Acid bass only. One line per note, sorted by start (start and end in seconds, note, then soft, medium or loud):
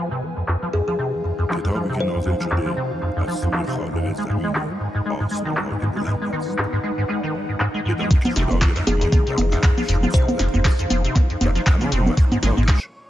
0.11 0.24 C3 loud
0.22 0.34 F3 medium
0.37 0.43 F2 medium
0.48 0.56 F2 loud
0.62 0.68 F3 loud
0.73 0.81 F2 loud
0.88 0.97 F3 loud
0.99 1.15 C3 medium
1.13 1.22 F3 medium
1.24 1.32 F2 medium
1.39 1.45 F2 loud
1.50 1.57 F3 loud
1.64 1.70 F2 loud
1.75 1.87 F3 medium
1.89 2.02 C3 loud
2.00 2.12 F3 medium
2.15 2.21 F2 medium
2.26 2.34 F2 loud
2.40 2.46 F3 loud
2.51 2.59 F2 loud
2.66 2.75 F3 loud
2.77 2.93 C3 loud
2.91 3.00 F3 medium
3.02 3.10 F2 medium
3.16 3.23 F2 loud
3.27 3.35 F3 loud
3.42 3.48 F2 loud
3.53 3.65 F3 loud
3.67 3.80 C3 loud
3.78 3.90 F3 medium
3.93 4.05 F2 medium
4.04 4.12 G#2 loud
4.18 4.24 G#3 loud
4.29 4.37 G#2 loud
4.44 4.53 G#3 loud
4.55 4.71 D#3 loud
4.69 4.78 G#3 medium
4.80 4.88 G#2 medium
4.95 5.01 G#2 loud
5.06 5.13 G#3 loud
5.20 5.26 G#2 loud
5.31 5.43 G#3 loud
5.45 5.58 D#3 loud
5.56 5.68 G#3 medium
5.71 5.77 G#2 medium
5.82 5.90 G#2 loud
5.96 6.02 G#3 loud
6.07 6.15 G#2 loud
6.22 6.31 G#3 loud
6.33 6.48 D#3 loud
6.47 6.56 G#3 medium
6.58 6.66 G#2 medium
6.73 6.79 G#2 loud
6.83 6.91 G#3 loud
6.98 7.04 G#2 loud
7.09 7.21 G#3 loud
7.23 7.36 D#3 loud
7.34 7.46 G#3 medium
7.49 7.55 G#2 medium
7.60 7.68 G#2 loud
7.74 7.80 G#3 loud
7.85 7.93 G#2 loud
8.00 8.09 G#3 loud
8.11 8.19 F2 loud
8.25 8.34 F3 loud
8.36 8.52 C3 loud
8.50 8.60 F3 medium
8.61 8.69 F2 medium
8.76 8.82 F2 loud
8.87 8.95 F3 loud
9.01 9.07 F2 loud
9.12 9.24 F3 loud
9.27 9.39 C3 loud
9.38 9.50 F3 medium
9.52 9.58 F2 medium
9.63 9.71 F2 loud
9.77 9.84 F3 loud
9.89 9.97 F2 loud
10.03 10.12 F3 loud
10.14 10.30 C3 loud
10.28 10.37 F3 medium
10.39 10.47 F2 medium
10.54 10.60 F2 loud
10.65 10.73 F3 loud
10.79 10.85 F2 loud
10.90 11.02 F3 loud
11.05 11.17 C3 loud
11.16 11.28 F3 medium
11.30 11.36 F2 medium
11.41 11.49 F2 loud
11.55 11.61 F3 loud
11.66 11.74 F2 loud
11.81 11.90 F3 loud
11.92 12.08 C3 loud
12.06 12.15 F3 medium
12.17 12.25 G#2 medium
12.32 12.38 G#2 loud
12.42 12.51 G#3 loud
12.57 12.63 G#2 loud
12.68 12.80 G#3 loud